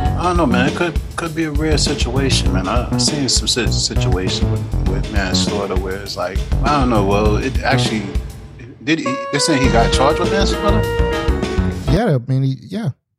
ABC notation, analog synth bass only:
X:1
M:4/4
L:1/16
Q:1/4=100
K:F#mix
V:1 name="Analog synth bass" clef=bass
F,,, z F,, F,, z6 F,,, F,,, z2 A,,, A,,, | B,,, z B,, B,, z4 B,,, z B,, z =A,, A,, z =F,,, | F,,, z F,, F,, z6 F,,, F,,, z2 A,,, A,,, | B,,, z B,, B,, z12 |
F,,,2 z A,,, A,,, A,,, z =A,,, ^A,,, A,,, z C,, z F,, z A,,, |]